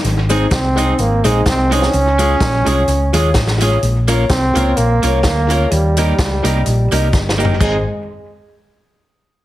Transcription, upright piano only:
X:1
M:4/4
L:1/8
Q:"Swing" 1/4=127
K:Ab
V:1 name="Upright piano"
z [EAc] z [EAc] z [EAc] z [EAc] | z [FAd] z [FAd] [Ad] [FAd] z [FAd] | z [FBd] z [FBd] [Bd] [FBd] z [FBd] | z [GBe] z [GBe] [Be] [GBe] z [GBe] |
[Ace] z6 z |]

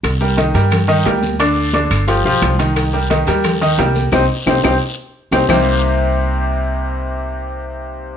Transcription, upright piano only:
X:1
M:4/4
L:1/8
Q:1/4=176
K:Cm
V:1 name="Upright piano"
z [G,GB] [E,Ee] [G,GB]2 [E,Ee] [G,GB]2 | [D,Dd]2 [D,Dd]2 [F,FG] [F,FG]2 [E,Ee]- | [E,Ee] [G,GB] [E,Ee] [G,GB]2 [E,Ee] [G,GB]2 | [CEG] z [CEG] [CEG] z3 [CEG] |
[C,G,B,CEG]8- | [C,G,B,CEG]8 |]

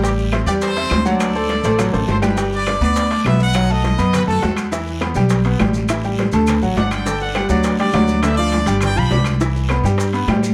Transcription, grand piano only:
X:1
M:4/4
L:1/8
Q:1/4=205
K:G
V:1 name="Grand piano"
[G,Gg]2 [Cce] [G,Gg]2 [Cce]2 [F,Ff]- | [F,Ff] [A,Ac]2 [A,Ac] [F,Ff] [A,Ac]2 [G,Gg] | [G,Gg]2 [Ddd'] [B,Bb]2 [Ddd'] [B,Bb]2 | [F,Ff] [A,Aa]2 [B,Bb]2 [A,Aa] [Fff']2 |
[E,Ee]2 [B,Bb] [G,Gg]2 [B,Bb] [G,Gg]2 | [E,Ee] [G,Gg]2 [A,Aa]2 [F,Ff] [Ddd']2 | [D,Dd]2 [G,Gg] [F,Ff]2 [G,Gg] [F,Ff]2 | [D,Dd] [=F,=F=f]2 [G,Gg]2 [F,Ff] [Ddd']2 |
[E,Ee]2 [B,Bb] [G,Gg]2 [B,Bb] [G,Gg]2 |]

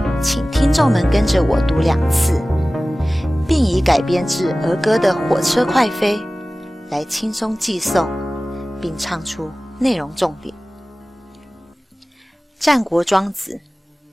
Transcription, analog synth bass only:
X:1
M:4/4
L:1/8
Q:1/4=123
K:Db
V:1 name="Analog synth bass" clef=bass
B,,,2 B,,, B,, B,,, B,,, B,,, E,,- | E,,2 E,, E, E,, E,, E,, C,, | z8 | z8 |
z8 | z8 |]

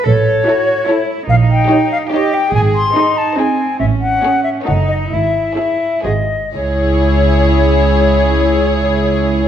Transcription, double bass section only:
X:1
M:3/4
L:1/8
Q:1/4=139
K:C#m
V:1 name="Double bass section" clef=bass
A,,,2 z4 | ^A,,,2 z4 | G,,,2 z4 | A,,,2 z2 F,,,2 |
G,,,2 z2 G,,,2 | C,,6- | C,,6 |]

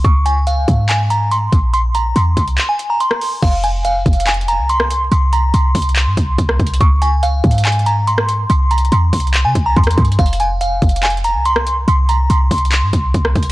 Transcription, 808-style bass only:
X:1
M:4/4
L:1/16
Q:1/4=142
K:Fm
V:1 name="808-style bass" clef=bass
D,,6 A,,8 B,,,2- | B,,,4 =E,,2 C,,2 z8 | F,,,6 F,,,4- F,,, C,,4- C,, | C,,4 C,,2 C,,3 G,, C,,2 C,,2 C,,2 |
D,,6 A,,8- A,,2 | C,,4 =E,,2 C,,3 C, C,,2 E,,2 G,,2 | F,,,6 F,,,4- F,,, C,,4- C,, | C,,4 C,,2 C,,3 G,, C,,2 C,,2 C,,2 |]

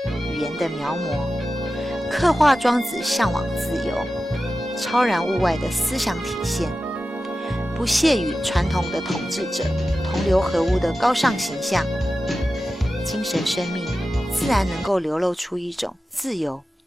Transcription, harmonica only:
X:1
M:4/4
L:1/16
Q:1/4=113
K:Bbm
V:1 name="Harmonica"
z16 | z16 | z12 z2 A2 | B d2 e d2 d4- d z4 z |
z16 | z16 | z12 z2 a f |]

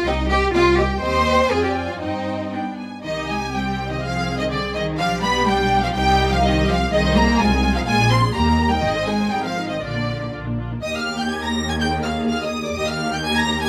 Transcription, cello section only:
X:1
M:2/4
L:1/16
Q:1/4=124
K:Cm
V:1 name="Cello section" clef=bass
E2 G2 F2 G2 | c4 A G2 F | E4 z4 | E,2 A,2 G,3 E, |
F,3 E, D,2 E,2 | F,2 =B,2 G,3 F, | G,3 F, E,2 F,2 | [K:Eb] E,2 B,2 A,3 F, |
A,2 C2 B,3 G, | E,2 A,2 G, F,2 E, | D,4 z4 | E,,8- |
E,,8 | E,,8 |]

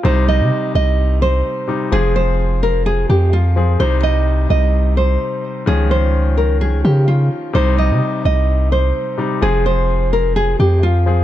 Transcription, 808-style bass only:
X:1
M:4/4
L:1/16
Q:1/4=128
K:Cphr
V:1 name="808-style bass" clef=bass
C,,3 C, z2 C,,6 z4 | F,,,8- F,,,2 F,,6 | C,,6 C,,6 z4 | D,,8 C,, D,, D,4 z2 |
C,,3 C, z2 C,,6 z4 | F,,,8- F,,,2 F,,6 |]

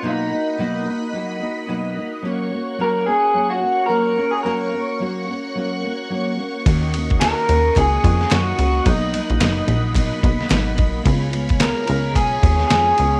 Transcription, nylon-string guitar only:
X:1
M:4/4
L:1/8
Q:"Swing 16ths" 1/4=109
K:F#
V:1 name="Nylon-string guitar"
[B,,F,A,DF] [A,DF] [B,,F,A,DF] [A,DF] [F,A,DF] [A,DF] [B,,F,A,DF] [A,DF] | [F,A,CF] [A,CF] [F,A,CF] [A,CF] [F,A,CF] [A,CF] [F,A,CF] [A,CF] | [F,A,CF] [A,CF] [F,A,CF] [A,CF] [F,A,CF] [A,CF] [F,A,CF] [A,CF] | [D,A,CF] [A,CF] [D,A,CF] [A,CF] [D,A,CF] [A,CF] [D,A,CF] [A,CF] |
[B,,F,A,D] [F,A,D] [B,,F,A,D] [F,A,D] [B,,F,A,D] [F,A,D] [B,,F,A,D] [F,A,D] | [C,G,B,E] [G,B,E] [C,G,B,E] [G,B,E] [C,G,B,E] [G,B,E] [C,G,B,E] [G,B,E] |]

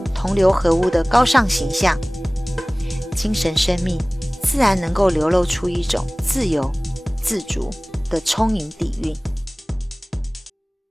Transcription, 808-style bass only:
X:1
M:4/4
L:1/16
Q:1/4=137
K:Em
V:1 name="808-style bass" clef=bass
z E,,, E,,, E,,, z E,,, E,,, z2 E,,, E,,, z2 E,,, E,,, z | z E,,, E,,, E,,, z E,,, E,,, z2 E,,, E,,, z2 E,,, E,,, z | z E,,, E,,, E,,, z E,,, E,,, z2 E,,, E,,, z2 E,,, E,,, z | z E,,, E,,, E,,, z E,,, E,,, z2 E,,, E,,, z2 E,,, E,,, z |
z16 | z16 |]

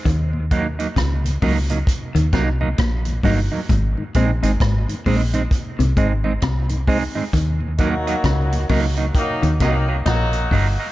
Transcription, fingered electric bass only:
X:1
M:4/4
L:1/16
Q:"Swing 16ths" 1/4=66
K:Ebdor
V:1 name="Fingered electric bass" clef=bass
E,,4 D,,2 D,,2 z E,, C,,2 B,,,2 =G,,, z | A,,, z B,,, A,,, A,,, z B,,,2 z C,, A,,,2 C,,3 z | E,,4 D,,2 D,,2 z E,, C,,2 B,,,2 =G,,, z |]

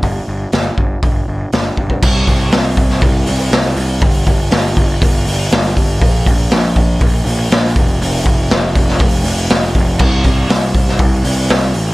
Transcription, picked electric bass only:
X:1
M:4/4
L:1/8
Q:1/4=120
K:Gm
V:1 name="Picked electric bass" clef=bass
G,,, G,,, G,,, G,,, G,,, G,,, G,,, G,,, | C,, C,, C,,2 C,, C,, C,, C,, | G,,, G,,, G,,, G,,, G,,, G,,, G,,, G,,, | B,,, B,,, B,,,2 B,,, B,,, B,,, F,,, |
F,,, F,,, F,,, F,,, F,,, F,,, F,,, F,,, | C,, C,, C,,2 C,, C,, C,, A,,, |]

